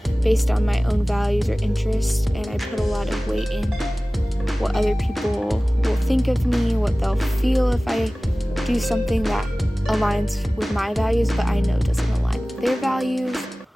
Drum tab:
CC |----------------|----------------|x---------------|----------------|
HH |x-x-x-x-x-x-x-x-|x-x-x-x-x-x-x-x-|x-x-x-x-x-x-x-x-|x-x-x-x-x-x-x-x-|
CP |----------------|--------------x-|----------------|----------------|
SD |----------------|----------------|----o------ro---|---ro-------or-r|
BD |o---------o-----|o---------o--o--|o---------o-----|o---------o--o--|

CC |----------------|----------------|----------------|----------------|
HH |x-x-x-x-x-x-x-x-|x-x-x-x-x-x-x-x-|x-x-x-x-x-x-x-x-|x-x-x-x-x-x-x-x-|
CP |----------------|----------------|----------------|----------------|
SD |----o------ro---|---ro---r---or-r|----o------ro---|---ro-------or-r|
BD |o---------o-----|o---------o--o--|o---------o-----|o---------o--o--|

CC |----------------|----------------|
HH |x-x-x-x-x-x-x-x-|x-x-x-x-x-x-x-x-|
CP |----------------|----------------|
SD |----o------ro---|---ro---r--oor-r|
BD |o---------o-----|----------------|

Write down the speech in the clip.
based on my own values or interests, and I put a lot of weight in what other people will think of me, what they'll feel if I do something that aligns with my values, but I know doesn't align with their values